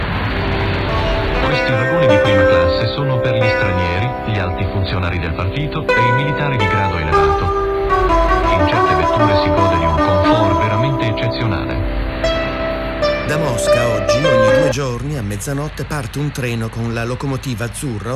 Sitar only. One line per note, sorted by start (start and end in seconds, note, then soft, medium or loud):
0.89 1.35 A3 medium
1.35 1.42 B3 medium
1.42 1.51 C4 medium
1.52 1.71 B3 medium
1.72 2.08 C4 medium
2.09 2.24 D4 medium
2.24 3.41 C4 medium
3.41 5.23 B3 medium
5.89 6.59 B4 medium
6.59 7.14 A4 medium
7.12 7.89 G4 medium
7.90 8.09 F#4 medium
8.09 8.27 E4 medium
8.28 8.43 F#4 medium
8.43 8.58 E4 medium
8.59 8.71 D4 medium
8.72 8.85 F#4 medium
8.86 9.00 F#4 medium
9.02 9.18 E4 medium
9.19 9.57 D4 medium
9.57 9.97 E4 medium
9.98 10.24 D4 medium
10.24 10.42 D#4 medium
10.42 11.51 E4 medium
12.24 13.02 E5 medium
13.02 13.67 D5 medium
13.67 13.83 D#5 medium
13.83 14.08 E5 medium
14.09 14.23 D5 medium
14.24 14.47 C5 medium
14.48 14.72 C4 medium